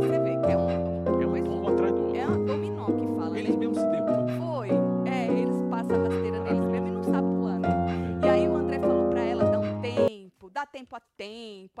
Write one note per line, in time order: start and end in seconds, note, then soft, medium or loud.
0.00 0.42 C3 soft
0.00 0.40 A#3 soft
0.00 0.41 C4 soft
0.00 0.41 E4 soft
0.00 0.11 G4 soft
0.09 0.43 E5 medium
0.43 1.05 F2 soft
0.43 1.06 D5 medium
1.06 1.64 G#3 soft
1.06 1.64 C4 soft
1.06 1.64 F4 soft
1.06 1.68 C5 medium
1.67 2.24 G#3 soft
1.67 2.24 C4 soft
1.67 2.24 F4 soft
1.67 2.28 A#4 medium
2.28 2.86 G#2 soft
2.28 3.48 G#4 medium
2.87 3.44 A#3 soft
2.87 3.44 B3 soft
2.87 3.44 D#4 soft
3.47 4.04 A#3 soft
3.47 4.05 B3 soft
3.47 4.05 D#4 soft
3.76 4.08 E5 medium
4.07 4.68 B2 soft
4.07 4.69 D#5 medium
4.69 5.25 F#3 soft
4.69 5.25 B3 soft
4.69 5.26 C#4 soft
4.69 5.29 C#5 medium
5.28 5.86 F#3 soft
5.28 5.86 B3 soft
5.28 5.86 C#4 soft
5.28 5.89 B4 medium
5.90 6.47 F#2 soft
5.90 7.06 A#4 medium
6.50 7.03 F#3 soft
6.50 7.03 A#3 soft
6.50 7.03 C#4 soft
7.06 7.61 F#3 soft
7.06 7.61 A#3 soft
7.06 7.61 C#4 soft
7.64 8.22 F2 medium
7.64 8.24 F5 medium
8.23 8.79 G#3 soft
8.23 8.79 C4 soft
8.23 8.79 F4 soft
8.23 8.82 D#5 medium
8.83 9.37 G#3 soft
8.83 9.37 C4 soft
8.83 9.37 F4 soft
8.83 9.41 D5 medium
9.40 9.97 G#2 soft
9.40 9.98 D#5 medium
9.97 10.08 G#3 soft
9.97 10.08 B3 soft
9.97 10.08 A#4 soft
9.97 10.08 C#5 medium